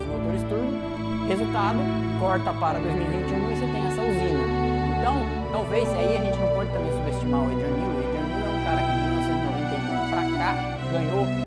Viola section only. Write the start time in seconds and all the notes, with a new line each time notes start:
0.06 E4
2.68 D4
3.10 C4
3.54 B3
3.99 A3
4.46 B3
4.93 A3
6.74 G3
7.21 B3
7.69 D4
8.15 E4
9.47 D4
9.91 E4
10.33 D4
10.77 C4
11.21 B3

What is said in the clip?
os motores turbo. Resultado, corta para 2021 e você tem essa usina. Então, talvez aí a gente não pode também subestimar o Adrian Newey. O Adrian Newey é um cara que de 1991 para cá ganhou